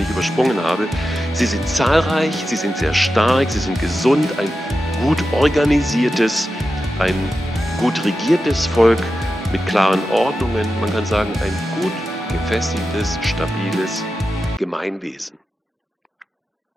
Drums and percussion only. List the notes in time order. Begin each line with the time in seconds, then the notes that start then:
0.22 ride, tambourine
0.35 snare
0.45 snare, ride, tambourine
0.68 ride, tambourine
0.92 kick, ride, tambourine
1.16 ride, tambourine
1.39 snare, ride, tambourine
1.62 kick, ride, tambourine
1.86 kick, ride, tambourine
2.10 ride, tambourine
2.33 snare, ride, tambourine
2.57 ride, tambourine
2.80 kick, ride, tambourine
3.05 ride, tambourine
3.28 snare, ride, tambourine
3.52 kick, ride, tambourine
3.76 kick, tambourine, crash
3.89 snare
3.99 ride, tambourine
4.13 snare
4.23 snare, ride, tambourine
4.46 ride, tambourine
4.70 kick, ride, tambourine
4.94 ride, tambourine
5.18 snare, ride, tambourine
5.41 kick, ride, tambourine
5.65 kick, ride, tambourine
5.89 ride, tambourine
6.13 snare, ride, tambourine
6.36 ride, tambourine
6.60 kick, ride, tambourine
6.84 kick, ride, tambourine
7.08 snare, ride, tambourine
7.32 kick, ride, tambourine
7.56 kick, crash, tambourine
7.79 ride, tambourine
7.93 snare
8.03 snare, ride, tambourine
8.27 ride, tambourine
8.50 kick, ride, tambourine
8.75 ride, tambourine
8.98 snare, ride, tambourine
9.22 kick, ride, tambourine
9.45 kick, ride, tambourine
9.58 snare
9.69 ride, tambourine
9.83 snare
9.93 snare, ride, tambourine
10.17 ride, tambourine
10.40 kick, ride, tambourine
10.64 ride, tambourine
10.87 snare, ride, tambourine
11.11 kick, ride, tambourine
11.35 kick, tambourine, crash
11.59 ride, tambourine
11.82 snare, ride, tambourine
12.06 ride, tambourine
12.30 kick, ride, tambourine
12.53 ride, tambourine
12.77 snare, ride, tambourine
13.01 kick, ride, tambourine
13.24 kick, ride, tambourine
13.37 snare
13.48 ride
13.73 snare, ride, tambourine
13.96 ride, tambourine
14.20 kick, ride, tambourine
14.44 kick, ride, tambourine